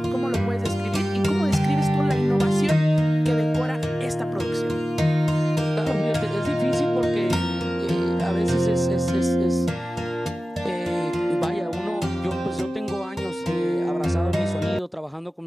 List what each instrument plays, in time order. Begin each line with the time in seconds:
Already playing: twelve-string acoustic guitar A#2 D#3 A#3
0.04 twelve-string acoustic guitar F4
0.34 twelve-string acoustic guitar G2
0.65 twelve-string acoustic guitar F4
0.94 twelve-string acoustic guitar G3 G4
1.24 twelve-string acoustic guitar A#4
1.52 twelve-string acoustic guitar D3 G4
1.82 twelve-string acoustic guitar D4
2.11 twelve-string acoustic guitar G3
2.40 twelve-string acoustic guitar F4
2.68 twelve-string acoustic guitar D#3 D#4
2.98 twelve-string acoustic guitar A#3
3.25 twelve-string acoustic guitar A#3
3.54 twelve-string acoustic guitar A#3
3.83 twelve-string acoustic guitar A#2
4.40 twelve-string acoustic guitar A#3
4.70 twelve-string acoustic guitar F4
4.98 twelve-string acoustic guitar D#3
5.28 twelve-string acoustic guitar F4
5.57 twelve-string acoustic guitar A#3 G4
5.87 twelve-string acoustic guitar D#4
6.14 twelve-string acoustic guitar A#2 F4
6.45 twelve-string acoustic guitar D#4
6.73 twelve-string acoustic guitar A#3
7.03 twelve-string acoustic guitar D#4
7.30 twelve-string acoustic guitar F2 A#4
7.61 twelve-string acoustic guitar A#3
7.89 twelve-string acoustic guitar F3
8.20 twelve-string acoustic guitar C4
8.48 twelve-string acoustic guitar C3 C4
9.08 twelve-string acoustic guitar F3
9.68 twelve-string acoustic guitar A#2 D4
9.97 twelve-string acoustic guitar A#3
10.26 muted twelve-string acoustic guitar stroke
10.56 twelve-string acoustic guitar D4
10.86 twelve-string acoustic guitar F4
11.13 twelve-string acoustic guitar F3
11.43 muted twelve-string acoustic guitar stroke
11.73 twelve-string acoustic guitar D4
12.02 twelve-string acoustic guitar F2 G4
12.31 twelve-string acoustic guitar C4
12.59 muted twelve-string acoustic guitar stroke
12.88 twelve-string acoustic guitar G4
13.17 twelve-string acoustic guitar A#4
13.46 twelve-string acoustic guitar F3
14.04 twelve-string acoustic guitar F2
14.33 twelve-string acoustic guitar G2 D#4
14.62 twelve-string acoustic guitar A#3